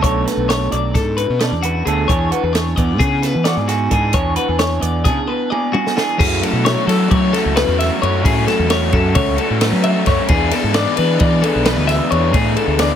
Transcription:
0.03 B1 B2 A3 D4 A4 C#5, kick, closed hi-hat
0.26 D4 B4, snare, closed hi-hat
0.37 B1
0.49 C#5, snare, closed hi-hat
0.72 B1 F#3 D5, closed hi-hat
0.94 G#2 A4, kick, snare, closed hi-hat
1.17 F#2 B4, closed hi-hat
1.30 B2
1.39 D4 D5, snare, closed hi-hat
1.52 E2
1.63 F#4 B4, closed hi-hat
1.86 D2 B2 A3 D4 G#4 A4, closed hi-hat
2.08 E2 E3 D4 G#4 C#5, kick, closed hi-hat
2.31 F#4 B4, closed hi-hat
2.43 E2 G#4
2.53 C#5, snare, closed hi-hat
2.76 E2 B3 D5, kick, closed hi-hat
2.99 C#3 G#4, kick, closed hi-hat
3.22 B2 B4, snare, closed hi-hat
3.35 E3
3.44 F#4 D5, snare, closed hi-hat
3.57 G#2 G#4
3.68 F#4 G#4, snare, closed hi-hat
3.91 G#2 E3 D4 G#4, kick, closed hi-hat
4.13 E2 E3 D4 G#4 C#5, kick, closed hi-hat
4.36 F#4 B4, closed hi-hat
4.48 E2 G#4
4.59 C#5, snare, closed hi-hat
4.81 E2 B3 D5, closed hi-hat
5.05 C#3 D4 G#4, kick, closed hi-hat
5.27 B2 B4
5.50 G#4 D5, high tom
5.73 F#4 G#4, mid tom
5.87 snare
5.95 E3 D4 G#4, snare
6.18 F#2 F#3 A3 C#4 F#4 G#4, kick, crash
6.41 A3 C#4 F#4 A4, ride
6.53 B2
6.64 F#3 A3 C#4 F#4 C#5, snare, ride
6.86 F#3 A3 C#4 F#4 A4, snare, ride
7.11 F#3 C#5, kick, ride
7.32 A3 C#4 F#4 A4, snare, ride
7.46 C#2
7.54 F#3 A3 C#4 F#4 B4, snare, ride
7.68 E2
7.79 E5, snare, ride
7.99 F#2 F#3 A3 C#4 F#4 C#5, ride
8.21 F#3 A3 C#4 F#4
8.25 A2 G#4, kick, ride
8.44 A3 C#4 F#4 A4
8.48 snare, ride
8.59 E2
8.67 F#3 A3 C#4 F#4 C#5, snare, ride
8.90 F#2 A3 C#4 F#4 A4, kick, ride
9.15 C#2 C#5, kick, ride
9.36 A3 C#4 F#4 A4, ride
9.50 A2
9.60 F#3 A3 C#4 F#4 B4, snare, ride
9.72 F#3
9.83 E5, ride
10.05 F#2 F#3 A3 C#4 F#4 C#5, kick, snare, ride
10.27 E2 E3 B3 D4 G#4, kick, ride
10.50 B3 D4 G#4 A4, snare, ride
10.64 G#2
10.73 E3 B3 D4 G#4 D5, snare, ride
10.96 E3 B3 D4 G#4 B4, ride
11.19 E3 D5, kick, ride
11.42 B3 D4 G#4 A4, ride
11.55 B1
11.65 E3 B3 D4 G#4 B4, snare, ride
11.78 D2
11.87 E5, snare, ride
12.11 E2 E3 B3 D4 G#4 C#5, ride
12.33 A2 E3 B3 D4 G#4, kick, ride
12.55 B3 D4 G#4 A4, ride
12.67 D2
12.79 E3 B3 D4 G#4 D5, snare, ride

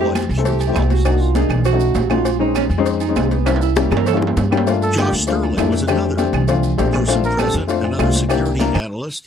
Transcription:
Already playing: F2
0.00 A3 C4 E4 G4, high conga
0.15 cowbell, high conga, low timbale, low agogo, claves, maracas
0.29 C2, high conga, low agogo, maracas
0.38 A3 C4 E4 A4
0.45 G4, cowbell, high conga, maracas
0.60 high conga, low agogo, maracas
0.67 A3 C4 E4 G4
0.75 C2, cowbell, high conga, low timbale, low agogo, claves, maracas
0.90 F#4, cowbell, high conga, maracas
1.05 A#3 D4 D#4 F#4, cowbell, high conga, low agogo, claves, maracas
1.20 F4, high conga
1.35 A#3 D4 D#4 G#4, cowbell, high conga, low timbale, low agogo, maracas
1.49 B1, cowbell, high conga, low conga, low agogo, claves, maracas
1.65 F#4, cowbell, high conga, low agogo, maracas
1.73 A3 C#4 D#4 F#4
1.80 high conga, maracas
1.95 A#1, cowbell, high conga, low timbale, low agogo, maracas
2.10 A3 C#4 D#4 F4 F#4, cowbell, high conga, low agogo, claves, maracas
2.25 cowbell, high conga, low agogo, maracas
2.39 G#3 C4 C#4 D#4, high conga
2.55 C#4, cowbell, high conga, low timbale, low agogo, claves, maracas
2.70 F2, high conga, low agogo, maracas
2.78 G#3 C4 C#4 D#4
2.86 cowbell, high conga, maracas
3.00 D#4, high conga, low agogo, maracas
3.08 G#3 C4 C#4 D#4
3.16 C2 C#4, cowbell, high conga, low timbale, low agogo, claves, maracas
3.31 B3, cowbell, maracas
3.45 G3 A#3 C4 C#4 E4, cowbell, high timbale, low agogo, claves, maracas
3.56 high timbale
3.61 E4, high conga, maracas
3.76 G3 A#3 C#4 E4 G4, cowbell, high bongo, high conga, low agogo, maracas
3.91 G2 A#4, cowbell, high bongo, high conga, low conga, low agogo, claves, maracas
3.97 low timbale
4.06 A4, cowbell, high conga, low timbale, low agogo, maracas
4.13 G3 A#3 C#4 E4
4.17 low timbale
4.22 low bongo, high conga
4.27 low timbale
4.37 G2, cowbell, low bongo, high conga, low timbale, low agogo, maracas
4.51 G3 A#3 C#4 G4, cowbell, low bongo, high conga, low agogo, claves, maracas
4.57 low timbale
4.67 A3 A#3 D4 F4, cowbell, high conga, low agogo, maracas
4.82 A4, maracas
4.97 A3 A#3 D4 F4 G4, cowbell, high conga, low timbale, low agogo, claves, maracas
5.12 D2, high conga, low agogo, maracas
5.27 A3 A#3 D4 F4, cowbell, high conga, maracas
5.43 high conga, low agogo
5.57 F2 A3 A#3 D4 E4, cowbell, high conga, low timbale, low agogo, claves, maracas
5.72 cowbell, high conga, maracas
5.87 A3 C4 D4 G4, cowbell, high conga, low agogo, claves, maracas
6.03 high conga
6.17 A3 C4 D4 G4, cowbell, high conga, low timbale, low agogo, maracas
6.33 C2, cowbell, high conga, low conga, low agogo, claves, maracas
6.48 A3 C4 D4 F4, cowbell, high conga, low conga, low agogo, maracas
6.63 high conga, maracas
6.78 A#1 A3 C4 D4 G4, cowbell, high conga, low timbale, low agogo, maracas
6.93 cowbell, high conga, low agogo, claves, maracas
7.08 A3 C4 D4 F4, cowbell, high conga, low agogo, maracas
7.24 A#4, maracas
7.38 A3 C4 D4 G4 A4, cowbell, high conga, low timbale, low agogo, claves, maracas
7.54 F2, high conga, low agogo, maracas
7.68 A3 C4 D4 F4, cowbell, high conga, maracas
7.84 high conga, low agogo
7.98 C2 A3 C4 D4 F4, cowbell, high conga, low timbale, low agogo, claves, maracas
8.15 cowbell, high conga, maracas
8.29 A#3 D4 E4 G4, cowbell, low agogo, claves, maracas
8.46 high conga, maracas
8.59 A#3 D4 E4 A#4, cowbell, high conga, low timbale, low agogo, maracas
8.74 G2, cowbell, high conga, low conga, low agogo, claves, maracas

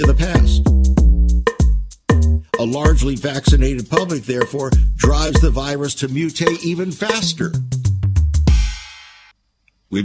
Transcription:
0.04 kick, cross-stick, shaker
0.22 shaker
0.35 C#2, kick, cross-stick, shaker
0.66 C2, shaker
0.84 shaker
0.97 A#1, kick, shaker
1.29 shaker
1.47 cross-stick, shaker
1.60 kick, shaker
1.91 shaker
2.09 D#2, cross-stick, shaker
2.22 shaker
2.54 cross-stick, shaker
2.72 shaker
2.85 kick, cross-stick, shaker
3.16 shaker
3.34 shaker
3.47 kick, shaker
3.79 shaker
3.97 cross-stick, shaker
4.10 shaker
4.41 cross-stick, shaker
4.59 shaker
4.72 kick, shaker
5.04 kick, cross-stick, shaker
5.22 shaker
5.35 kick, cross-stick, shaker
5.66 shaker
5.84 shaker
5.97 shaker
6.29 shaker
6.47 cross-stick, shaker
6.60 shaker
6.91 shaker
7.09 cross-stick, shaker
7.22 high tom, shaker
7.41 high tom
7.54 mid tom, shaker
7.72 mid tom, shaker
7.85 mid tom, shaker
8.03 mid tom
8.16 floor tom, shaker
8.34 floor tom, shaker
8.47 kick, crash

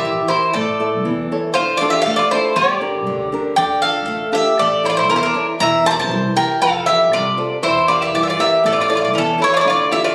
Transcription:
Already playing: E4 G4 A#4 E5
0.04 A#1 E3
0.28 E4 G4 A#4 C5
0.53 A1 A3 A4 D5
0.80 E4 A4 E5
1.04 E2 E3
1.32 E4 A4 C#5
1.54 D2 D3 F4 C5
1.77 D4 F4 D5
1.81 F4 A4
1.90 G4 E5
2.02 A1 F5
2.06 A3 A4
2.16 F4 D5
2.31 D4 E4 F4 A4 C5
2.56 G1 G3 G4 D5
2.81 D4 G4 A#4
3.07 D2 D3
3.32 D4 G4 A#4
3.56 D2 D3 D5 G5
3.82 D4 F4 A4 F5
4.08 A1 A3
4.32 D4 F4 G4 A4 E5
4.59 A1 A3 A4 D5
4.83 E4 A4 C5 C#5
4.89 F4 D5
4.97 E4 C5
5.09 E2 E3 C#4 A#4
5.16 E4 C5
5.23 D4 A#4
5.34 E4 A4 C#5
5.60 E1 E3 E5 A#5
5.84 E4 G4 A#4 C5 A5
5.91 D5 A#5
6.00 C5 A5
6.11 C2 E3
6.36 E4 G4 A#4 G5
6.62 F1 F3 A4 F5
6.86 F4 G4 A4 C5 E5
7.13 C2 C3 F4 D5
7.37 F4 A4 C5
7.62 E1 E3 E4 C5
7.88 E4 F4 G4 A#4 D5
8.02 G4 E5
8.14 G1 E3 G4 D5
8.23 G4 E5
8.27 F4 D5
8.39 E4 G4 A#4 E5
8.64 A1 A3 A4 D5
8.73 F4 D5
8.80 F4 D5
8.88 E4 F4 A4 C#5 D5
8.96 F4 D5
9.01 F4 D5
9.14 E2 E3 C#4
9.18 A4
9.38 E4 A4 C#5
9.44 C#5
9.54 F4 D5
9.60 E4 C#5
9.65 D2 D3 F4
9.70 D5
9.91 D4 E4 F4 G4 E5
10.04 F4 D5

